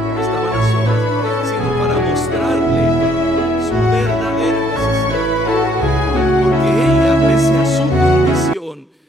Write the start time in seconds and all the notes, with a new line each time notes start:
Already playing: A2 A3 C#4 E4 E5
0.00 C#5
0.16 E4 F#4 A4 C#5 A5
0.35 E4
0.51 A1 A2 E4 C#5 C#6
0.69 A3
0.86 D4 E4 A4 B4 C#5 B5
1.06 C#5
1.23 C#4 E4 A4 C#5 A5
1.42 E4
1.59 E1 E2 B3 G#4 G#5
1.76 G#3
1.94 D4 E4 F#4 G#4 D5 F#5
2.13 D5
2.24 F#4
2.31 C#4 E4 G#4 D5 E5
2.49 E4
2.65 E1 E2 B3
2.83 G#3
3.00 C#4 E4 G#4 D5
3.19 D5
3.37 B3 E4 G#4 D5
3.54 E4
3.70 A1 A2 A3 F#4 F#5
3.88 A3
4.06 C#4 E4 A4 C#5 E5
4.25 C#5
4.42 E4 A4 C#5 A5
4.60 E4
4.71 D5
4.76 A1 A2 C#4 C#5 C#6
4.93 A3
5.11 E4 A4 B4 C#5 B5
5.29 C#5
5.47 E4 F#4 A4 C#5 A5
5.64 E4 F#4 F#5
5.80 C#2 C#3 E4 G#4 G#5
5.97 A3
6.15 A3 C#4 E4 F#4 A4 C#5 F#5
6.33 C#5
6.50 C#4 E4 A4 C#5 E5
6.69 E4
6.85 C#2 C#3 C#4
7.02 A3
7.20 A3 C#4 E4 A4 C#5
7.39 C#5
7.56 C#4 A4 C#5
7.75 E4
7.91 E2 B3 F#4 F#5
8.08 G#3
8.26 C#4 E4 G#4 C#5 E5
8.45 C#5